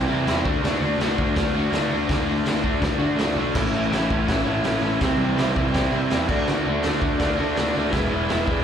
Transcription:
0.07 C3 E3 G3 C4 E4
0.12 C3
0.24 E2 E3 G3 C4, open hi-hat
0.28 E4, snare
0.44 D2 A3 D4 F#4, kick
0.49 D3
0.62 D2 D3 A3 D4, snare, open hi-hat
0.66 F#4
0.81 D2 D4 F#4
0.85 A3
0.98 D2 D3 A3 D4, snare, open hi-hat
1.02 F#4
1.18 D2 D4 F#4, kick
1.22 A3
1.35 D2 D3 A3 D4 F#4, kick, snare, open hi-hat
1.51 D2 D4 F#4
1.55 D3 A3
1.71 D2 D3 A3 D4, snare, open hi-hat
1.75 F#4
1.89 D2 D4 F#4
1.94 A3
2.08 D2 D3 A3 D4, kick, snare, open hi-hat
2.13 F#4
2.25 D2 F#4
2.29 A3 D4
2.44 D2 D3 A3 D4, snare, open hi-hat
2.48 F#4
2.61 D2 A3 D4 F#4, kick
2.80 D2 D3 A3 D4, kick, snare, open hi-hat
2.84 F#4
2.98 D3 A3 D4 F#4
3.02 D3
3.16 D2 D3 A3 D4 F#4, snare, open hi-hat
3.35 B1 D4 F#4
3.40 A3
3.54 A1 A2 E3 A3 C#4 A4 C#5 E5, kick, snare, crash
3.59 E4
3.72 A1 E4 A4
3.76 A3 C#4 C#5 E5
3.91 A1 A2 E3 A3 C#4 A4, snare, open hi-hat
3.95 E4 C#5 E5
4.09 A1 C#4 E4 A4 C#5 E5, kick
4.14 A3
4.26 A1 E3 A3 C#4 A4 C#5 F#5, kick, snare, open hi-hat
4.31 E4
4.44 A1 A3 C#4 E4 A4 C#5 F#5
4.48 A2 E3
4.62 A1 E3 A3 C#4 A4 C#5, snare, open hi-hat
4.67 E4 F#5
4.81 A1 C#4 E4 A4 C#5 E5
4.86 A3
5.00 C2 C3 E3 G3 C4 E4 G4 C5 E5, kick, snare, open hi-hat
5.16 C2 E4 G4 C5 D5
5.21 G3 C4
5.35 C2 C3 E3 G3 G4 C5 E5, open hi-hat
5.39 C4 E4, snare
5.54 C2 G3 C4 E4 G4 C5 E5, kick
5.72 C2 E3 G3 C4 G4 C5 D5, kick, snare, open hi-hat
5.77 E4
5.91 C3 E3 G3 C4 E4 G4 C5 E5
5.95 C3
6.09 E2 E3 G3 C4 G4 C5 D5 E5, snare, open hi-hat
6.13 E4
6.27 D2 D4 F#4 A4 D5 G#5, kick, crash
6.31 D3 A3
6.46 D2 D3 A3 D4, snare
6.51 F#4
6.63 D2 D4 F#4 A4 B4
6.69 A3
6.82 D3 A3 D4 F#4 A4 E5, snare, open hi-hat
6.86 D2 F#4
6.99 D2 D4 F#4 A4 D5, kick
7.04 A3
7.17 D2 D3 A3 D4 F#4 A4 D5, kick, snare, open hi-hat
7.22 F#4
7.34 D4 F#4 A4 D5
7.39 D2 D3 A3
7.53 D3 A3 F#4 A4 B4, open hi-hat
7.57 D2 D4 F#4, snare
7.69 F#4 A4 D5
7.74 D2 D4 F#4
7.79 A3
7.90 E1 E3 G#3 B3 G#4 B4 E5, kick, snare, open hi-hat
7.95 E4
8.09 E1 B3 E4 G#4 B4 E5
8.13 G#3
8.27 E1 E3 G#3 B3 G#4 B4 E5, snare, open hi-hat
8.31 E4
8.46 E1 B3 E4 G#4 B4, kick
8.51 G#3 D5

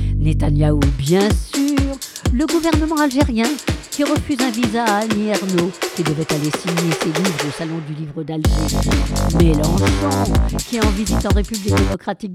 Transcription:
Already playing: G1
0.83 kick, snare, closed hi-hat, shaker
1.06 open hi-hat, shaker
1.21 snare, closed hi-hat, shaker
1.30 kick, closed hi-hat, shaker
1.54 snare, open hi-hat, shaker
1.68 closed hi-hat, shaker
1.78 kick, snare, closed hi-hat, shaker
1.93 shaker
2.02 open hi-hat, shaker
2.16 closed hi-hat, shaker
2.25 kick, closed hi-hat, shaker
2.40 shaker
2.49 snare, open hi-hat, shaker
2.63 closed hi-hat, shaker
2.73 kick, snare, closed hi-hat, shaker
2.88 shaker
2.97 open hi-hat, shaker
3.11 closed hi-hat, shaker
3.21 kick, closed hi-hat, shaker
3.45 snare, open hi-hat, shaker
3.59 closed hi-hat, shaker
3.68 kick, snare, closed hi-hat, shaker
3.83 shaker
3.92 open hi-hat, shaker
4.06 snare, closed hi-hat, shaker
4.16 kick, closed hi-hat, shaker
4.31 shaker
4.40 snare, open hi-hat, shaker
4.54 closed hi-hat, shaker
4.64 kick, snare, closed hi-hat, shaker
4.87 snare, open hi-hat, shaker
5.02 closed hi-hat, shaker
5.11 kick, snare, closed hi-hat, shaker
5.35 snare, open hi-hat, shaker
5.49 closed hi-hat, shaker
5.59 kick, snare, closed hi-hat, shaker
5.74 shaker
5.83 snare, open hi-hat, shaker
5.97 closed hi-hat, shaker
6.06 kick, snare, closed hi-hat, shaker
6.21 shaker
6.30 snare, open hi-hat, shaker
6.44 closed hi-hat, shaker
6.54 kick, snare, closed hi-hat, shaker
6.68 snare, shaker
6.78 snare, open hi-hat, shaker
6.92 snare, closed hi-hat, shaker
7.02 kick, snare, closed hi-hat, shaker
7.16 snare
7.25 snare, open hi-hat, shaker
7.40 snare, closed hi-hat, shaker
8.45 G1, kick, closed hi-hat, crash, shaker
8.59 closed hi-hat, shaker
8.68 G1, open hi-hat, ride, shaker
8.83 G1, closed hi-hat, shaker
8.92 G1, kick, snare, closed hi-hat, shaker
9.06 G1, closed hi-hat, shaker
9.16 open hi-hat, ride, shaker
9.30 A#1, closed hi-hat, shaker
9.40 G1, kick, closed hi-hat, shaker
9.54 closed hi-hat, shaker
9.64 open hi-hat, ride, shaker
9.78 G2, closed hi-hat, shaker
9.87 kick, snare, closed hi-hat, shaker
10.02 closed hi-hat, shaker
10.11 open hi-hat, ride, shaker
10.25 A1, closed hi-hat, shaker
10.35 kick, closed hi-hat, shaker
10.49 G1, closed hi-hat, shaker
10.59 open hi-hat, ride, shaker
10.73 closed hi-hat, shaker
10.83 kick, snare, closed hi-hat, shaker
10.97 closed hi-hat, shaker
11.06 A#1, open hi-hat, ride, shaker
11.21 closed hi-hat, shaker
11.30 kick, closed hi-hat, shaker
11.44 closed hi-hat, shaker
11.54 open hi-hat, ride, shaker
11.68 G2, closed hi-hat, shaker
11.78 kick, snare, closed hi-hat, shaker

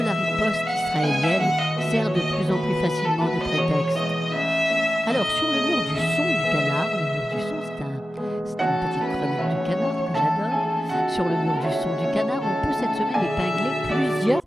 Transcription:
Already playing: E1 E2 G#3 B3 E4 E5
0.28 G#3 B3 E4
0.67 F#5
1.03 G#3 B3 E4 G#5
1.23 E5
1.39 D#1 D#2 F#5
1.59 D#5
1.76 A3 B3 F#4 E5
1.97 C#5
2.15 D#5
2.33 C#5
2.48 A3 B3 F#4 B4
3.05 A4
3.21 A3 B3 F#4 B4
3.41 D#5
3.57 E1 E2 C#5
3.94 G#3 B3 E4 D#5
4.31 A1 E5
4.70 A3 C#4 E4
5.10 B1 D#5
5.53 A3 C#4 G#4
5.96 E1 E2 E5
6.44 G#3 B3 G#4
7.31 G#3 B3 G#4
8.17 G#3 B3 G#4
8.59 A0 A1 F#4 A4 C#5 F#5
9.00 A3 C#4 E4 B4
9.39 A0 A1 E4 C#5 E5
9.78 A3 C#4 E4
10.14 A0 A1 A4 E5 A5
10.51 A3 C#4 E4 G#4 G#5
10.89 C#1 C#2 F#4 A4 F#5
11.28 A3 C#4 E4
11.64 C#1 C#2 E4 C#5 E5
12.04 A3 C#4 E4
12.41 C#1 C#2 A4
12.78 A3 C#4 E4
13.14 B0 B1 G#4 D5 E5 G#5
13.54 F#3 D4
13.89 B0 B1 F#4 D5 F#5
14.26 F#3 D4 C#5

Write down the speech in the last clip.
la riposte israélienne sert de plus en plus facilement de prétexte. Alors, sur le mur du son du canard, le mur du son, c'est un, une petite chronique du canard que j'adore. Sur le mur du son du canard, on peut cette semaine épingler plusieurs